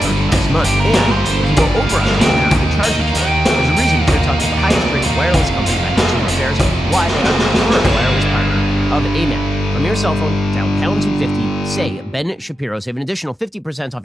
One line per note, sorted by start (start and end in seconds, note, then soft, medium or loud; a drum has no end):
0.00 0.30 G1 medium
0.00 0.30 G2 medium
0.00 0.30 D3 medium
0.00 0.32 G3 medium
0.00 closed hi-hat medium
0.31 0.62 G1 medium
0.31 0.61 G2 medium
0.31 0.61 D3 medium
0.31 0.63 G3 loud
0.31 kick loud
0.31 closed hi-hat medium
0.62 0.93 G1 medium
0.62 0.92 G2 medium
0.62 0.93 D3 medium
0.62 0.94 G3 medium
0.62 0.80 G4 medium
0.62 closed hi-hat medium
0.80 1.10 A#4 medium
0.93 1.24 G1 medium
0.93 1.24 G2 medium
0.93 1.24 D3 loud
0.93 1.26 G3 loud
0.93 snare loud
0.93 closed hi-hat medium
1.12 1.41 C5 medium
1.25 1.56 G1 medium
1.25 1.55 G2 medium
1.25 1.56 D3 medium
1.25 1.56 G3 medium
1.25 closed hi-hat medium
1.44 1.59 F5 medium
1.56 1.86 G1 medium
1.56 1.86 G2 loud
1.56 1.86 D3 loud
1.56 1.87 G3 loud
1.56 1.76 D5 medium
1.56 kick loud
1.56 closed hi-hat medium
1.76 2.20 F5 medium
1.87 2.17 G2 medium
1.87 2.18 D3 medium
1.87 2.19 G3 medium
1.87 closed hi-hat medium
1.91 2.19 G1 medium
2.05 snare soft
2.19 2.50 D2 medium
2.19 2.49 G2 medium
2.19 2.49 D3 medium
2.19 2.49 G3 loud
2.19 snare loud
2.19 closed hi-hat medium
2.23 2.52 G5 medium
2.51 2.81 D#2 medium
2.51 2.81 D#3 medium
2.51 2.82 A#3 medium
2.51 2.83 D#4 loud
2.51 kick loud
2.51 closed hi-hat medium
2.82 3.13 D#2 medium
2.82 3.13 D#3 medium
2.82 3.13 A#3 medium
2.82 3.14 D#4 loud
2.82 2.98 D#5 loud
2.82 closed hi-hat medium
3.01 3.15 F5 medium
3.14 3.44 D#2 medium
3.14 3.45 D#3 medium
3.14 3.46 A#3 medium
3.14 3.47 D#4 medium
3.14 4.02 G5 medium
3.14 closed hi-hat medium
3.45 3.76 D#2 medium
3.45 3.75 D#3 medium
3.45 3.75 A#3 loud
3.45 3.76 D#4 loud
3.45 snare loud
3.45 closed hi-hat medium
3.76 4.07 D#2 medium
3.76 4.04 D#3 medium
3.76 4.05 A#3 medium
3.76 4.05 D#4 medium
3.76 closed hi-hat medium
4.02 4.36 D#3 medium
4.02 4.37 F5 medium
4.06 4.37 D#2 medium
4.06 4.38 A#3 medium
4.06 4.38 D#4 loud
4.06 kick loud
4.06 closed hi-hat medium
4.37 4.69 D#2 medium
4.37 4.69 D#3 medium
4.37 4.69 A#3 medium
4.37 4.70 D#4 medium
4.37 closed hi-hat medium
4.43 4.57 F5 medium
4.58 4.72 D5 medium
4.70 5.01 C2 medium
4.70 5.00 D#3 medium
4.70 5.00 A#3 medium
4.70 5.01 D#4 medium
4.70 snare loud
4.70 closed hi-hat medium
4.74 5.03 D5 medium
5.01 5.32 D#2 medium
5.01 5.31 D#3 medium
5.01 5.31 A#3 medium
5.01 5.32 D#4 medium
5.01 6.25 F5 medium
5.01 closed hi-hat medium
5.31 5.63 F1 medium
5.31 5.63 F2 medium
5.31 5.64 C3 medium
5.31 5.64 F3 loud
5.31 kick loud
5.31 closed hi-hat medium
5.65 5.95 F1 medium
5.65 5.94 F2 medium
5.65 5.94 C3 medium
5.65 5.95 F3 medium
5.65 closed hi-hat medium
5.95 6.26 F1 medium
5.95 6.26 F2 medium
5.95 6.27 C3 medium
5.95 6.27 F3 medium
5.95 snare loud
5.95 closed hi-hat medium
6.27 6.57 F1 medium
6.27 6.57 F2 medium
6.27 6.58 C3 medium
6.27 6.58 F3 medium
6.27 closed hi-hat medium
6.58 6.89 F1 medium
6.58 6.88 F2 medium
6.58 6.88 C3 medium
6.58 6.89 F3 medium
6.58 kick loud
6.58 closed hi-hat medium
6.89 7.21 F1 medium
6.89 7.19 F2 medium
6.89 7.20 C3 medium
6.89 7.21 F3 medium
6.89 closed hi-hat medium
7.07 snare soft
7.20 7.52 F1 medium
7.20 7.51 F2 medium
7.20 7.51 C3 medium
7.20 7.51 F3 medium
7.20 snare medium
7.39 snare medium
7.52 7.83 F1 medium
7.52 7.82 F2 medium
7.52 7.82 C3 medium
7.52 7.82 F3 medium
7.52 snare medium
7.70 snare medium
7.82 11.82 G1 medium
7.82 11.85 G2 medium
7.82 11.85 D3 medium
7.82 11.86 G3 medium
7.82 kick medium
7.82 crash medium